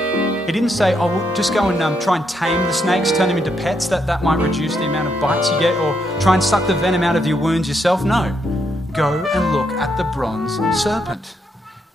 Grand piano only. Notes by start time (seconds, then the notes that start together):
0.12 G3 A#3 C#4 D#4 F4
0.58 G#3 A#3 C4 D#4 G#4
1.49 G#3 A#3 C4 D#4 F4
2.84 G3 A#3 D4 E4 G4
4.21 F3 A3 C4 D4 F4
7.98 G3 A3 C4 D4 E4
8.44 G3 A3 C4 D4 E4
10.58 E3 G#3 B3 D4 E4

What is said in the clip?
He didn't say, "Oh, we'll just go and um, try and tame the snakes, turn them into pets. That that might reduce the amount of bites you get, or try and suck the venom out of your wounds yourself." No, go and look at the bronze serpent.